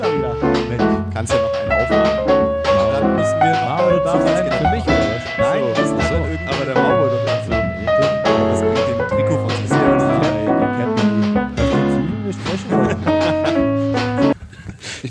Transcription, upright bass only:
0.00 0.12 G#1 medium
0.16 0.87 C#2 medium
0.91 1.26 F#2 medium
1.29 1.63 E2 medium
1.66 2.37 C#2 medium
2.41 3.11 D#2 medium
3.15 3.86 G#1 medium
3.90 4.61 C#2 medium
4.64 5.21 E2 medium
5.24 muted upright bass stroke soft
5.38 5.95 B1 medium
6.00 6.12 D#2 medium
6.13 6.48 E2 medium
6.50 6.85 E2 medium
6.88 7.45 A1 medium
7.50 7.62 A#1 medium
7.63 8.34 E1 medium
8.36 9.07 F#1 medium
9.11 9.69 G#1 medium
9.72 muted upright bass stroke soft
9.85 10.43 C#2 medium
10.46 muted upright bass stroke soft
10.59 11.31 G#1 medium
11.33 12.05 C#2 medium
12.08 12.44 G#1 medium
12.46 12.81 G1 medium
12.83 13.55 F#1 medium
13.59 14.16 A1 medium
14.20 muted upright bass stroke soft

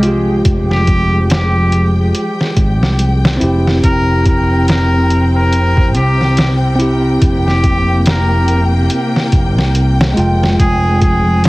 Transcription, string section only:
0.00 3.79 F3 medium
0.00 3.79 G#3 medium
0.00 11.48 G5 medium
3.83 10.55 C3 medium
3.83 7.18 C4 medium
7.21 10.56 A#3 medium
10.60 11.48 F3 medium
10.60 11.48 G#3 medium

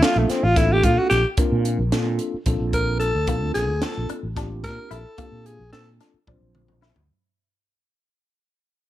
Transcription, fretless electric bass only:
0.16 0.28 A#1 medium
0.43 0.85 A1 medium
0.84 0.96 A#2 medium
0.98 muted fretless electric bass stroke soft
1.11 1.23 A#1 medium
1.38 muted fretless electric bass stroke soft
1.52 1.77 A#2 medium
1.78 1.91 A#1 medium
1.92 2.18 A#2 medium
2.34 muted fretless electric bass stroke soft
2.46 2.59 A#1 medium
2.60 3.11 A#1 medium
3.15 3.27 D2 medium
3.27 3.42 A#1 medium
3.42 3.55 D2 medium
3.55 3.69 A#1 medium
3.69 3.82 D2 medium
3.97 4.09 A#1 medium
4.23 4.65 A1 medium
4.64 4.77 A#2 medium
4.91 5.04 A#1 medium
5.18 muted fretless electric bass stroke soft
5.31 5.57 A#2 medium
5.59 5.72 A#1 medium
5.72 5.98 A#2 medium
6.14 muted fretless electric bass stroke soft
6.28 6.40 A#1 medium
6.41 6.92 A#1 medium
6.96 7.09 D2 medium

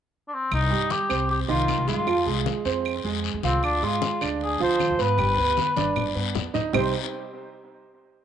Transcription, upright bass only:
0.51 0.70 C2 loud
0.71 0.90 G2 medium
1.10 1.47 C2 medium
1.49 1.77 C2 medium
1.78 1.87 C2 medium
1.87 2.07 G2 medium
2.07 2.26 F2 loud
2.26 2.45 C2 medium
2.65 3.02 F2 medium
3.04 3.32 F2 medium
3.34 3.43 F2 medium
3.43 3.62 C2 medium
3.62 3.81 D2 loud
3.82 4.01 G#2 medium
4.21 4.58 D2 medium
4.61 4.88 D2 medium
4.89 4.99 D2 medium
4.99 5.19 G#2 medium
5.18 5.37 G1 loud
5.37 5.56 D2 medium
5.76 6.13 G1 medium
6.15 6.33 G2 medium
6.35 6.53 F2 medium
6.54 6.72 D2 medium
6.73 6.92 C2 medium

